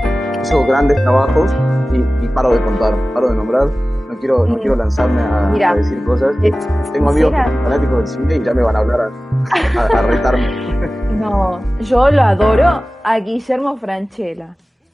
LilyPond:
<<
  \new Staff \with { instrumentName = "Soft synth lead" } { \time 4/4 \key c \minor \tempo 4 = 97 f''8. f''8. c''2 r8 | r1 | r1 | r1 |
r1 | r1 | }
  \new Staff \with { instrumentName = "Grand piano" } { \time 4/4 \key c \minor <bes f' g' d''>2 <bes ees' g' c''>2 | <a ees' f' c''>1 | <aes d' f' c''>2~ <aes d' f' c''>8 <aes d' f' g'>4. | <bes ees' g' c''>1 |
<bes f' g' d''>1 | <bes ees' g' c''>8 r2. r8 | }
  \new Staff \with { instrumentName = "Grand piano" } { \clef bass \time 4/4 \key c \minor g,4. r8 c4. r8 | r1 | d4. r2 r8 | c4. r2 r8 |
g,4. r2 r8 | c,8 r2. r8 | }
  \new Staff \with { instrumentName = "Analog synth bass" } { \clef bass \time 4/4 \key c \minor g,,16 r8 bes,,16 r16 g,,16 g,8 c,16 c,16 c8 c,8 e,,8 | f,,8 f,,8 r16 g,,16 r16 f,,16 f,,8 r8 f,16 r16 f,,16 des,16 | d,8 d,8 r16 d,16 r16 d,16 r16 f,16 r16 d,16 r16 d,16 bes,,16 b,,16 | c,8 c,8 r16 ees,16 r16 c,16 c,8 r8 c16 r16 c,16 fis,,16 |
g,,8 g,,8 r16 g,,16 r16 g,,16 r16 bes,,16 r16 g,,16 g,,16 g,,16 g,8 | c,8 r2. r8 | }
>>